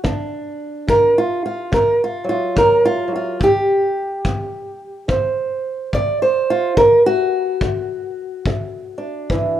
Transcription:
0, 0, Header, 1, 3, 480
1, 0, Start_track
1, 0, Tempo, 841515
1, 21, Time_signature, 4, 2, 24, 8
1, 5471, End_track
2, 0, Start_track
2, 0, Title_t, "Steel-string acoustic guitar"
2, 0, Program_c, 0, 25
2, 21, Note_on_c, 0, 50, 78
2, 23, Note_on_c, 0, 62, 46
2, 463, Note_off_c, 0, 50, 0
2, 499, Note_on_c, 0, 50, 57
2, 510, Note_on_c, 0, 70, 94
2, 661, Note_off_c, 0, 62, 0
2, 665, Note_off_c, 0, 70, 0
2, 673, Note_on_c, 0, 65, 82
2, 824, Note_off_c, 0, 65, 0
2, 830, Note_on_c, 0, 65, 79
2, 942, Note_off_c, 0, 50, 0
2, 980, Note_on_c, 0, 50, 77
2, 986, Note_off_c, 0, 65, 0
2, 991, Note_on_c, 0, 70, 80
2, 1146, Note_off_c, 0, 70, 0
2, 1163, Note_on_c, 0, 65, 71
2, 1280, Note_on_c, 0, 54, 43
2, 1300, Note_off_c, 0, 65, 0
2, 1307, Note_on_c, 0, 65, 82
2, 1423, Note_off_c, 0, 50, 0
2, 1459, Note_on_c, 0, 50, 70
2, 1464, Note_off_c, 0, 65, 0
2, 1471, Note_on_c, 0, 70, 85
2, 1626, Note_off_c, 0, 70, 0
2, 1628, Note_on_c, 0, 65, 91
2, 1749, Note_off_c, 0, 54, 0
2, 1756, Note_on_c, 0, 54, 36
2, 1784, Note_off_c, 0, 65, 0
2, 1800, Note_on_c, 0, 65, 74
2, 1902, Note_off_c, 0, 50, 0
2, 1920, Note_off_c, 0, 54, 0
2, 1937, Note_on_c, 0, 43, 69
2, 1950, Note_off_c, 0, 65, 0
2, 1960, Note_on_c, 0, 67, 92
2, 2381, Note_off_c, 0, 43, 0
2, 2424, Note_on_c, 0, 43, 61
2, 2864, Note_off_c, 0, 43, 0
2, 2898, Note_on_c, 0, 48, 84
2, 2900, Note_off_c, 0, 67, 0
2, 2902, Note_on_c, 0, 72, 52
2, 3342, Note_off_c, 0, 48, 0
2, 3382, Note_off_c, 0, 72, 0
2, 3382, Note_on_c, 0, 48, 66
2, 3391, Note_on_c, 0, 74, 86
2, 3546, Note_off_c, 0, 74, 0
2, 3548, Note_on_c, 0, 72, 85
2, 3709, Note_on_c, 0, 65, 90
2, 3824, Note_off_c, 0, 48, 0
2, 3861, Note_off_c, 0, 65, 0
2, 3862, Note_on_c, 0, 50, 77
2, 3863, Note_on_c, 0, 70, 89
2, 3865, Note_off_c, 0, 72, 0
2, 4022, Note_off_c, 0, 70, 0
2, 4029, Note_on_c, 0, 66, 108
2, 4304, Note_off_c, 0, 50, 0
2, 4346, Note_on_c, 0, 50, 63
2, 4786, Note_off_c, 0, 50, 0
2, 4830, Note_on_c, 0, 50, 78
2, 5121, Note_on_c, 0, 62, 44
2, 5268, Note_off_c, 0, 50, 0
2, 5306, Note_on_c, 0, 52, 61
2, 5471, Note_off_c, 0, 52, 0
2, 5471, Note_off_c, 0, 62, 0
2, 5471, Note_off_c, 0, 66, 0
2, 5471, End_track
3, 0, Start_track
3, 0, Title_t, "Drums"
3, 26, Note_on_c, 9, 36, 59
3, 83, Note_off_c, 9, 36, 0
3, 505, Note_on_c, 9, 36, 67
3, 562, Note_off_c, 9, 36, 0
3, 985, Note_on_c, 9, 36, 61
3, 1042, Note_off_c, 9, 36, 0
3, 1464, Note_on_c, 9, 36, 67
3, 1521, Note_off_c, 9, 36, 0
3, 1944, Note_on_c, 9, 36, 63
3, 2001, Note_off_c, 9, 36, 0
3, 2423, Note_on_c, 9, 36, 68
3, 2480, Note_off_c, 9, 36, 0
3, 2903, Note_on_c, 9, 36, 59
3, 2960, Note_off_c, 9, 36, 0
3, 3383, Note_on_c, 9, 36, 59
3, 3440, Note_off_c, 9, 36, 0
3, 3862, Note_on_c, 9, 36, 65
3, 3919, Note_off_c, 9, 36, 0
3, 4341, Note_on_c, 9, 36, 61
3, 4398, Note_off_c, 9, 36, 0
3, 4823, Note_on_c, 9, 36, 67
3, 4880, Note_off_c, 9, 36, 0
3, 5304, Note_on_c, 9, 36, 65
3, 5361, Note_off_c, 9, 36, 0
3, 5471, End_track
0, 0, End_of_file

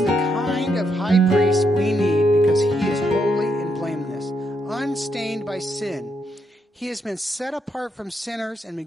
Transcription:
0, 0, Header, 1, 2, 480
1, 0, Start_track
1, 0, Key_signature, -5, "major"
1, 0, Tempo, 625000
1, 37, Time_signature, 4, 2, 24, 8
1, 999, Tempo, 684151
1, 1479, Tempo, 736196
1, 1959, Tempo, 766284
1, 5772, End_track
2, 0, Start_track
2, 0, Title_t, "Nylon-string guitar"
2, 0, Program_c, 0, 24
2, 47, Note_on_c, 0, 51, 64
2, 51, Note_on_c, 0, 61, 54
2, 58, Note_on_c, 0, 66, 52
2, 64, Note_on_c, 0, 70, 63
2, 350, Note_off_c, 0, 61, 0
2, 360, Note_on_c, 0, 61, 52
2, 510, Note_off_c, 0, 51, 0
2, 513, Note_on_c, 0, 53, 55
2, 833, Note_on_c, 0, 54, 51
2, 836, Note_off_c, 0, 53, 0
2, 984, Note_off_c, 0, 61, 0
2, 990, Note_off_c, 0, 66, 0
2, 991, Note_off_c, 0, 70, 0
2, 997, Note_on_c, 0, 44, 63
2, 999, Note_off_c, 0, 54, 0
2, 1002, Note_on_c, 0, 61, 53
2, 1007, Note_on_c, 0, 66, 53
2, 1010, Note_on_c, 0, 68, 59
2, 1314, Note_off_c, 0, 61, 0
2, 1323, Note_on_c, 0, 61, 58
2, 1480, Note_on_c, 0, 56, 51
2, 1796, Note_off_c, 0, 68, 0
2, 1799, Note_on_c, 0, 70, 45
2, 1940, Note_off_c, 0, 56, 0
2, 1940, Note_off_c, 0, 70, 0
2, 1942, Note_off_c, 0, 61, 0
2, 1943, Note_off_c, 0, 66, 0
2, 1951, Note_on_c, 0, 49, 56
2, 1958, Note_off_c, 0, 44, 0
2, 2017, Note_on_c, 0, 56, 55
2, 2077, Note_on_c, 0, 61, 53
2, 2144, Note_on_c, 0, 65, 49
2, 2202, Note_on_c, 0, 70, 52
2, 4144, Note_off_c, 0, 49, 0
2, 4209, Note_off_c, 0, 56, 0
2, 4269, Note_off_c, 0, 61, 0
2, 4337, Note_off_c, 0, 65, 0
2, 4394, Note_off_c, 0, 70, 0
2, 5772, End_track
0, 0, End_of_file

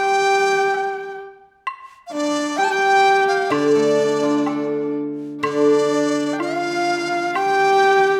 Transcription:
0, 0, Header, 1, 6, 480
1, 0, Start_track
1, 0, Tempo, 928793
1, 861, Time_signature, 2, 2, 24, 8
1, 1816, Tempo, 955414
1, 4169, End_track
2, 0, Start_track
2, 0, Title_t, "Erhu"
2, 0, Program_c, 0, 110
2, 0, Note_on_c, 0, 79, 81
2, 619, Note_off_c, 0, 79, 0
2, 1100, Note_on_c, 0, 74, 80
2, 1321, Note_off_c, 0, 74, 0
2, 1336, Note_on_c, 0, 79, 87
2, 1399, Note_off_c, 0, 79, 0
2, 1402, Note_on_c, 0, 79, 89
2, 1808, Note_on_c, 0, 74, 72
2, 1816, Note_off_c, 0, 79, 0
2, 2534, Note_off_c, 0, 74, 0
2, 2783, Note_on_c, 0, 74, 64
2, 3231, Note_on_c, 0, 79, 52
2, 3239, Note_off_c, 0, 74, 0
2, 3263, Note_on_c, 0, 77, 78
2, 3270, Note_off_c, 0, 79, 0
2, 3749, Note_on_c, 0, 79, 92
2, 3757, Note_off_c, 0, 77, 0
2, 4169, Note_off_c, 0, 79, 0
2, 4169, End_track
3, 0, Start_track
3, 0, Title_t, "Dizi"
3, 0, Program_c, 1, 73
3, 0, Note_on_c, 1, 79, 105
3, 598, Note_off_c, 1, 79, 0
3, 1069, Note_on_c, 1, 77, 69
3, 1097, Note_on_c, 1, 74, 97
3, 1105, Note_off_c, 1, 77, 0
3, 1332, Note_on_c, 1, 79, 96
3, 1340, Note_off_c, 1, 74, 0
3, 1365, Note_on_c, 1, 81, 82
3, 1373, Note_off_c, 1, 79, 0
3, 1405, Note_on_c, 1, 79, 100
3, 1412, Note_off_c, 1, 81, 0
3, 1690, Note_off_c, 1, 79, 0
3, 1693, Note_on_c, 1, 77, 82
3, 1814, Note_on_c, 1, 74, 92
3, 1822, Note_off_c, 1, 77, 0
3, 2537, Note_off_c, 1, 74, 0
3, 2789, Note_on_c, 1, 74, 85
3, 3248, Note_off_c, 1, 74, 0
3, 3273, Note_on_c, 1, 77, 90
3, 3725, Note_off_c, 1, 77, 0
3, 3741, Note_on_c, 1, 79, 98
3, 4169, Note_off_c, 1, 79, 0
3, 4169, End_track
4, 0, Start_track
4, 0, Title_t, "Horsehead fiddle"
4, 0, Program_c, 2, 110
4, 0, Note_on_c, 2, 67, 78
4, 603, Note_off_c, 2, 67, 0
4, 1103, Note_on_c, 2, 62, 78
4, 1337, Note_on_c, 2, 67, 85
4, 1344, Note_off_c, 2, 62, 0
4, 1399, Note_off_c, 2, 67, 0
4, 1402, Note_on_c, 2, 67, 84
4, 1817, Note_on_c, 2, 62, 73
4, 1824, Note_off_c, 2, 67, 0
4, 2538, Note_off_c, 2, 62, 0
4, 2786, Note_on_c, 2, 62, 73
4, 3270, Note_on_c, 2, 65, 79
4, 3277, Note_off_c, 2, 62, 0
4, 3740, Note_on_c, 2, 67, 96
4, 3747, Note_off_c, 2, 65, 0
4, 4169, Note_off_c, 2, 67, 0
4, 4169, End_track
5, 0, Start_track
5, 0, Title_t, "Guzheng"
5, 0, Program_c, 3, 107
5, 1810, Note_on_c, 3, 50, 63
5, 1936, Note_on_c, 3, 57, 47
5, 2054, Note_on_c, 3, 62, 42
5, 2174, Note_on_c, 3, 65, 42
5, 2298, Note_on_c, 3, 69, 41
5, 2772, Note_off_c, 3, 50, 0
5, 2778, Note_on_c, 3, 50, 63
5, 2906, Note_off_c, 3, 57, 0
5, 3027, Note_off_c, 3, 62, 0
5, 3148, Note_off_c, 3, 65, 0
5, 3268, Note_off_c, 3, 69, 0
5, 4169, Note_off_c, 3, 50, 0
5, 4169, End_track
6, 0, Start_track
6, 0, Title_t, "Drums"
6, 383, Note_on_c, 9, 77, 47
6, 435, Note_off_c, 9, 77, 0
6, 863, Note_on_c, 9, 76, 59
6, 914, Note_off_c, 9, 76, 0
6, 1339, Note_on_c, 9, 77, 43
6, 1391, Note_off_c, 9, 77, 0
6, 1817, Note_on_c, 9, 76, 58
6, 1868, Note_off_c, 9, 76, 0
6, 2293, Note_on_c, 9, 76, 43
6, 2293, Note_on_c, 9, 77, 43
6, 2344, Note_off_c, 9, 76, 0
6, 2344, Note_off_c, 9, 77, 0
6, 2781, Note_on_c, 9, 76, 68
6, 2832, Note_off_c, 9, 76, 0
6, 3266, Note_on_c, 9, 76, 45
6, 3316, Note_off_c, 9, 76, 0
6, 3746, Note_on_c, 9, 76, 57
6, 3796, Note_off_c, 9, 76, 0
6, 4169, End_track
0, 0, End_of_file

